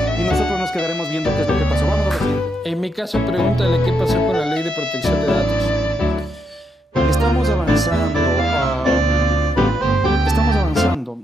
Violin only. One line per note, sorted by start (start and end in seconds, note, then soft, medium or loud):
0.08 0.32 E5 medium
0.31 0.80 F#5 loud
0.78 1.26 E5 medium
1.25 1.51 D5 medium
1.49 1.74 C#5 medium
1.73 2.20 D5 medium
2.20 2.64 B4 medium
3.62 3.87 B4 medium
3.86 4.36 A4 medium
4.34 4.59 F#5 medium
4.57 5.06 E5 loud
5.05 6.48 D5 medium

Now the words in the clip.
y nosotros nos quedaremos viendo qué es lo que pasó. Vamos a lo siguiente. En mi caso, pregúntale qué pasó con la ley de protección de datos. Estamos avanzando. am, estamos avanzando.